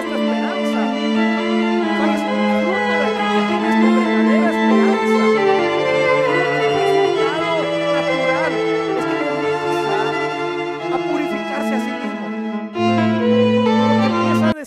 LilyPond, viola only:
\new Staff \with { instrumentName = "Viola" } { \time 4/4 \key a \minor \tempo 4 = 134 a4 a4 a4 a4 | gis4 gis4 gis4 gis4 | a4 a4 a4 a4 | d1 |
e1 | d1 | e4 gis8 a8 b8 gis8 a8 gis8 | a16 c'16 a16 c'16 a16 c'16 a16 c'16 a16 c'16 a16 c'16 a16 c'16 a16 c'16 | }